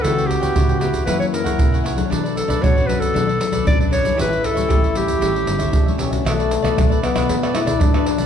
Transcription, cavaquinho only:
X:1
M:4/4
L:1/16
Q:1/4=116
K:Amix
V:1 name="Cavaquinho"
[EBcg] [Bcg] z [Bcg] [EBcg] [Bcg] [EBcg]2 [E^Acf] [Acf] z [Acf]2 [Acf] [EAcf] [Acf] | [DABd] [ABd] z [ABd] [DABd] [ABd] [DABd]2 [DABd] [ABd] z [ABd]2 [ABd] [DABd] [ABd] | [GAce] [Ace] z [Ace] [GAce] [Ace] [GAce]2 [GAce] [Ace] z [Ace]2 [Ace] [GAce] [Ace] | [K:Bm] [DABd] [ABd] z [ABd] [DABd] [ABd]2 [ABd] [DABd] [ABd]2 [ABd]2 [ABd] [DABd] [ABd] |]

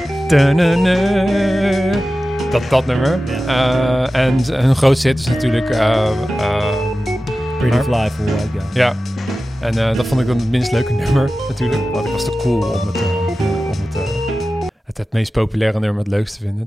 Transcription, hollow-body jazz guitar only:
X:1
M:4/4
L:1/8
Q:"Swing" 1/4=180
K:Ebmix
V:1 name="Hollow-body jazz guitar"
z6 z [A,C_GB]- | [A,C_GB]2 z [A,CGB] z2 [A,CGB] z | z [E,G,DF]2 [E,G,DF]3 [E,G,DF] z | z [A,DF] z4 z [_G,B,C] |
z4 z [_G,B,C] z2 | z4 z [^F,CE] z2 | z [E,G,DF] z4 z [A,B,_F] | z3 [^G,B,=E]3 z2 |
z2 [F,CEA] z3 [F,CEA]2 | [A,C=D] z6 z | [E,DFG] z4 [B,=E^G] z2 |]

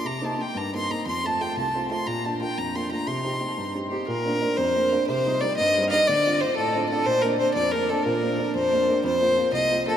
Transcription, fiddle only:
X:1
M:6/8
L:1/16
Q:3/8=120
K:Bb
V:1 name="Fiddle"
b2 a2 g2 b2 c'2 b2 | c'2 a2 g2 a4 c'2 | b2 a2 g2 b2 c'2 b2 | c'8 z2 G2 |
B6 c6 | c4 d2 e3- e/2 f/2 e2 | d4 c2 A4 A2 | c2 B2 c2 d2 B2 A2 |
B6 c6 | c6 e4 A2 |]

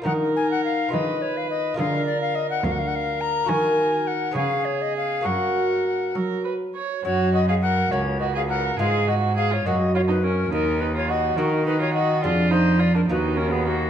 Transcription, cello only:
X:1
M:6/8
L:1/8
Q:3/8=69
K:Bbphr
V:1 name="Cello" clef=bass
E,3 E,3 | =D,3 =D,,3 | [K:F#] D,3 C,3 | F,,3 F,3 |
F,,3 C,,3 | _A,,3 F,,3 | D,,3 D,3 | =F,,3 D,,3 |]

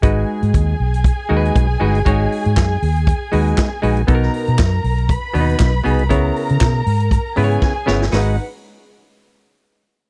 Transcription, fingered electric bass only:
X:1
M:4/4
L:1/16
Q:"Swing 16ths" 1/4=119
K:G#m
V:1 name="Fingered electric bass" clef=bass
G,,,2 z G,, D,,2 B,,,3 z D,,2 B,,,2 =G,,,2 | G,,,2 z G,, F,,2 D,,3 z D,,2 z2 A,,,2 | B,,,2 z B,, F,,2 B,,,3 z D,,2 B,,,2 ^B,,,2 | C,,2 z C, B,,2 G,,3 z G,,2 z2 =G,,,2 |
G,,,2 z12 z2 |]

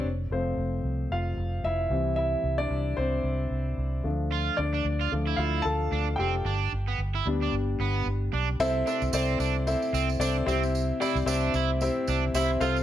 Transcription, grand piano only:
X:1
M:4/4
L:1/16
Q:"Swing 16ths" 1/4=112
K:C
V:1 name="Grand piano"
z2 c6 [Ff]4 [Ee]4 | [Ee]3 [Dd]3 [Cc]8 z2 | z2 [Dd]6 [Ff]2 [Aa]4 [Gg]2- | [Gg]12 z4 |
[CEAce]2 [CEAce]2 [CEAcd]4 [CEAce]4 [CEAcd]2 [CEGce]2- | [CEGce]2 [CEGcd]2 [CEGce]4 [CEGce]4 [CEGce]2 [CFAcf]2 |]
V:2 name="Grand piano" clef=bass
z2 [F,A,C]6 z6 [E,G,C]2- | [E,G,C]12- [E,G,C]2 [F,A,D]2 | z6 [F,A,D]2 z8 | z6 [G,B,D]8- [G,B,D]2 |
C,6 z8 C,2- | C,4 z8 z2 C,2 |]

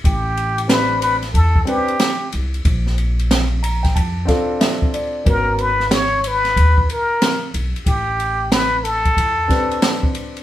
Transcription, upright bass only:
X:1
M:4/4
L:1/16
Q:"Swing 16ths" 1/4=92
K:Bblyd
V:1 name="Upright bass" clef=bass
A,,,8 E,,2 z4 C,,2 | B,,,8 F,,2 z6 | ^G,,,8 ^D,,2 z4 =B,,, z | A,,,8 E,,2 z6 |]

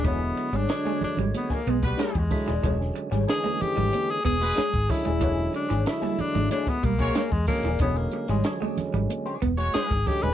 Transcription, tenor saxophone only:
X:1
M:4/4
L:1/16
Q:1/4=93
K:Emix
V:1 name="Tenor saxophone"
B,3 D3 D2 B, ^A, G, =G,2 ^G,3- | G, z3 G2 =G3 ^G G4 E2- | E2 D2 E2 D2 D B, ^A,3 G, A,2 | B, ^A,2 G,2 z6 z G2 =G B |]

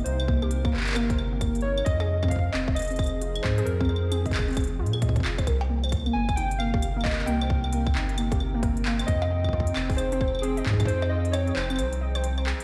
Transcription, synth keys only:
X:1
M:4/4
L:1/8
Q:"Swing 16ths" 1/4=133
K:Fdor
V:1 name="Synth keys"
c3 z B3 _d | e2 f e e3 c | B2 A2 z4 | z3 a g f2 e |
g6- g z | e3 z c2 A2 | c e _d c4 z |]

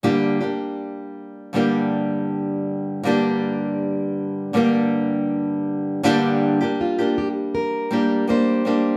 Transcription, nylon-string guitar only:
X:1
M:4/4
L:1/16
Q:"Swing 16ths" 1/4=80
K:Gm
V:1 name="Nylon-string guitar"
[G,,D,G,B,DG]2 [G,B,DG]6 [G,,D,G,B,DG]8 | [G,,D,G,B,DG]8 [G,,D,G,B,DG]8 | [G,,D,G,B,DG]3 [G,B,DG]2 [G,B,DG]4- [G,B,DG] [G,B,DG]2 [G,B,DG]2 [G,B,DG]2 |]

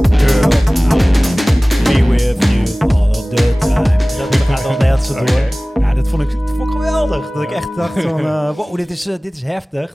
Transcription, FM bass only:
X:1
M:4/4
L:1/16
Q:"Swing 16ths" 1/4=126
K:G#m
V:1 name="FM bass" clef=bass
G,,,3 G,,,2 G,,,2 G,,,3 z2 G,,,3 B,,, | G,,,3 z4 G,,,3 z4 G,,, G,,, | z16 | G,,,12 z4 |
z16 |]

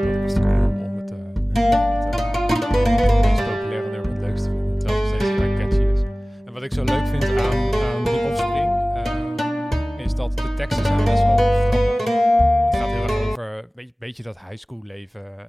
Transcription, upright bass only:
X:1
M:4/4
L:1/8
Q:1/4=90
K:none
V:1 name="Upright bass" clef=bass
G,,, G,,, z2 G,,,4 | G,,, G,,, z2 G,,,4 | G,,, G,,, z2 G,,,4 | G,,,4 z D,, G,,,2 |
G,,,4 z D,, G,,,2 |]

